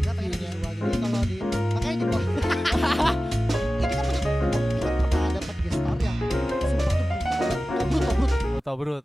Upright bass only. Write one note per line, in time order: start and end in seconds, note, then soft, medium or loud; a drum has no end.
0.01 0.31 F2 medium
0.32 0.62 F#2 medium
0.62 0.92 G#2 medium
0.93 1.21 A#2 medium
1.22 1.39 F#2 medium
1.41 muted upright bass stroke soft
1.52 1.81 G#2 medium
1.81 2.11 A#2 medium
2.12 2.40 F#2 medium
2.41 2.71 F2 medium
2.71 3.01 D#2 medium
3.01 3.31 C2 medium
3.32 3.61 A1 medium
3.62 3.91 A#1 medium
3.92 4.21 C2 medium
4.22 4.51 C#2 medium
4.52 4.81 A#1 medium
4.81 5.10 C2 medium
5.11 5.40 D#2 medium
5.41 5.70 F2 medium
5.70 5.99 C#2 medium
6.00 6.29 A#1 medium
6.31 6.48 C2 medium
6.50 muted upright bass stroke soft
6.61 6.90 C#2 medium
6.91 7.20 F2 medium
7.20 7.49 D#2 medium
7.50 7.67 C2 medium
7.68 muted upright bass stroke soft
7.81 8.09 C#2 medium
8.10 8.39 C2 medium
8.40 8.60 A#1 medium